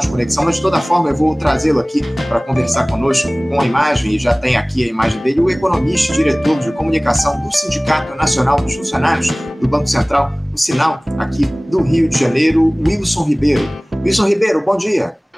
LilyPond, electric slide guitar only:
\new Staff \with { instrumentName = "Electric slide guitar" } { \time 4/4 \key a \minor \tempo 4 = 84 r8 c''4. a'4 c''8 d''16 e''16~ | e''16 d''16 a'8 r2. | a'16 c''16 d''4. g''8 d''8 c''8 a'8~ | a'2~ a'8 r4. |
r1 | }